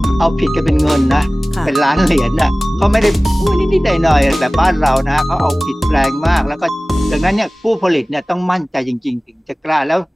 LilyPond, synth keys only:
\new Staff \with { instrumentName = "Synth keys" } { \time 4/4 \key f \minor \tempo 4 = 140 <ees bes des' g'>1~ | <ees bes des' g'>1 | <f c' ees' aes'>1~ | <f c' ees' aes'>1 |
<f c' ees' aes'>8 r2. r8 | }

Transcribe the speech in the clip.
เอาผิดกันเป็นเงินนะเป็นล้านเหรียญน่ะเขาไม่ได้พูดนิดๆหน่อยๆแบบบ้านเรานะเขาเอาผิดแรงมาก แล้วก็ดังนั้นเนี่ยผู้ผลิตเนี่ยต้องมั่นใจจริง ๆ ถึงจะกล้าแล้ว